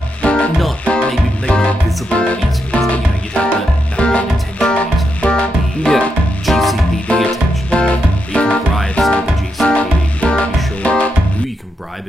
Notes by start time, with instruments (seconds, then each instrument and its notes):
Already playing: upright bass D2
0.23 upright bass D2, accordion D4 G4 A#4, bombo rim, high conga, high timbale, low timbale, short guiro
0.39 bombo rim, high timbale, short guiro
0.55 upright bass C2, bombo low, bombo rim, high conga, high timbale, long guiro
0.86 accordion D#4 G4 C5, bombo rim, high conga, high timbale, short guiro
1.02 bombo rim, high timbale, short guiro
1.17 upright bass G2, bombo low, bombo rim, high conga, high timbale, long guiro
1.48 upright bass G2, accordion D#4 G4 C5, bombo rim, high conga, high timbale, low timbale, short guiro
1.64 bombo rim, high timbale, short guiro
1.80 upright bass F2, bombo low, bombo rim, high conga, high timbale, long guiro
2.10 accordion F4 A4 C5, bombo rim, high conga, high timbale, short guiro
2.27 bombo rim, high timbale, short guiro
2.42 upright bass C2, bombo low, bombo rim, high conga, high timbale, long guiro
2.73 upright bass C2, accordion F4 A4 D5, bombo rim, high conga, high timbale, short guiro
2.89 bombo rim, high timbale, short guiro
3.05 upright bass G2, bombo low, bombo rim, high conga, high timbale, long guiro
3.35 accordion G4 A#4 D5, bombo rim, high conga, high timbale, short guiro
3.52 bombo rim, high timbale, short guiro
3.67 upright bass D2, bombo low, bombo rim, high conga, long guiro
3.97 upright bass D2, accordion G4 A#4 F5, bombo low, bombo rim, high conga, low timbale, short guiro
4.14 bombo rim, low timbale, short guiro
4.30 upright bass G1, bombo low, bombo rim, high conga, high timbale, long guiro
4.60 accordion G4 A#4 D5, bombo rim, high conga, high timbale, short guiro
4.76 bombo rim, high timbale, short guiro
4.92 upright bass D2, bombo low, bombo rim, high conga, low conga, high timbale, long guiro
5.23 upright bass D2, accordion G4 A#4 D5, bombo rim, high conga, high timbale, low timbale, short guiro
5.38 bombo rim, high timbale, short guiro
5.54 upright bass C2, bombo low, bombo rim, high conga, low conga, high timbale, long guiro
5.84 accordion D#4 G4 C5, bombo rim, high conga, high timbale, short guiro
6.01 bombo rim, high timbale, short guiro
6.16 upright bass G2, bombo low, bombo rim, high conga, low conga, high timbale, long guiro
6.47 upright bass G2, accordion D#4 G4 C5, bombo low, bombo rim, high conga, low conga, high timbale, short guiro
6.63 bombo rim, high timbale, short guiro
6.78 upright bass F2, bombo low, bombo rim, high conga, high timbale, long guiro
7.10 accordion F4 A4 C5, bombo rim, high conga, high timbale, short guiro
7.25 bombo rim, high timbale, short guiro
7.41 upright bass C2, bombo low, bombo rim, high conga, low conga, high timbale, long guiro
7.71 upright bass C2, accordion F4 A4 C5, bombo rim, high conga, high timbale, short guiro
7.88 bombo rim, high timbale, short guiro
8.03 upright bass G2, bombo low, bombo rim, high conga, low conga, high timbale, long guiro
8.34 accordion D4 G4 A#4, bombo rim, high conga, high timbale, short guiro
8.50 bombo rim, high timbale, short guiro
8.66 upright bass D2, bombo low, bombo rim, high conga, low conga, high timbale, long guiro
8.97 upright bass D2, accordion D4 G4 A#4, bombo rim, high conga, high timbale, short guiro
9.12 bombo rim, high timbale, short guiro
9.28 upright bass G2, bombo low, bombo rim, high conga, high timbale, long guiro
9.59 accordion D4 G4 A#4, bombo rim, high conga, high timbale, short guiro
9.75 bombo rim, high timbale, short guiro
9.91 upright bass D2, bombo low, bombo rim, high conga, low conga, high timbale, long guiro
10.22 upright bass D2, accordion D4 G4 A#4, bombo rim, high conga, high timbale, low timbale, short guiro
10.38 bombo rim, high timbale, short guiro
10.53 upright bass C2, bombo low, bombo rim, high conga, low conga, high timbale, long guiro
10.84 accordion D#4 G4 C5, bombo rim, high conga, high timbale, short guiro
11.00 bombo rim, high timbale, short guiro
11.15 upright bass G2, bombo low, bombo rim, high conga, low conga, high timbale, long guiro